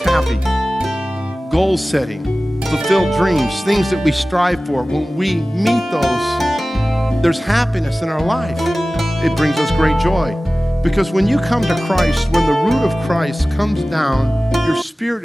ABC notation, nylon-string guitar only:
X:1
M:2/4
L:1/8
Q:1/4=81
K:Cdor
V:1 name="Nylon-string guitar"
C, G, C =E | D, A, ^F A, | G, d G, D | [K:Dm] D, [CDF] A, [CDF] |
A, [CDF] A, [CDF] | A, [EA^c] E, [EAc] | E, [EA^c] E, [EAc] | E, [DEG] E, [DEG] |
B, [DEG] E, [DEG] | D, [CDF] A, [CDF] |]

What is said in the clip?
happy. Goal setting, fulfilled dreams, things that we strive for, when we meet those, there's happiness in our life. It brings us great joy. Because when you come to Christ, when the root of Christ comes down, your spirit